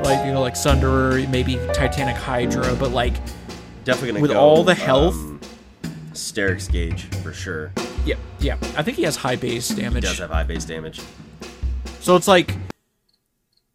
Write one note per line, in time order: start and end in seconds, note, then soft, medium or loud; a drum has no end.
0.04 0.67 F2 medium
0.04 kick soft
0.04 ride medium
0.09 0.33 G#4 medium
0.09 0.33 D#5 medium
0.09 0.35 F5 medium
0.09 0.34 G#5 loud
0.68 1.32 D#2 loud
0.68 1.08 G3 medium
0.68 1.08 G#3 soft
0.68 1.09 C4 medium
0.68 1.09 D#4 medium
0.68 kick soft
0.68 hi-hat pedal medium
0.68 ride medium
1.11 snare medium
1.11 ride soft
1.33 1.96 E2 medium
1.33 kick soft
1.33 ride medium
1.54 1.75 B4 medium
1.69 1.83 D5 loud
1.76 kick medium
1.85 1.96 F#5 medium
1.97 2.19 B1 medium
1.97 2.49 G#5 medium
1.97 hi-hat pedal medium
1.97 ride medium
2.19 2.40 G#1 medium
2.40 2.60 E1 medium
2.40 3.06 F3 medium
2.40 3.06 G3 medium
2.40 3.06 A#3 medium
2.40 3.06 D4 medium
2.62 3.04 A#1 medium
2.62 snare loud
2.83 snare soft
3.05 kick medium
3.26 hi-hat pedal medium
3.48 snare soft
3.91 snare loud
4.55 hi-hat pedal medium
4.55 high tom loud
4.77 snare soft
4.98 kick medium
5.42 snare soft
5.83 hi-hat pedal medium
5.83 mid tom loud
6.48 floor tom loud
6.69 kick medium
6.91 floor tom loud
7.12 floor tom loud
7.12 hi-hat pedal medium
7.77 snare loud
7.98 kick medium
8.40 kick medium
8.40 hi-hat pedal medium
8.62 snare medium
9.05 snare medium
9.26 snare soft
9.48 snare soft
9.70 hi-hat pedal medium
9.70 high tom loud
9.91 kick medium
10.34 kick medium
10.55 mid tom loud
10.98 snare soft
10.98 hi-hat pedal medium
11.19 mid tom soft
11.41 snare soft
11.63 kick medium
11.85 snare soft
12.07 snare medium
12.28 floor tom soft
12.28 hi-hat pedal medium
12.48 floor tom loud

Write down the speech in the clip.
like you know, like Sunderer, maybe Titanic Hydra, but like, Definitely gonna With go, all the health- um, Sterak's Gage for sure. yeah, yeah. I think he has high base damage. He does have high base damage. So it's like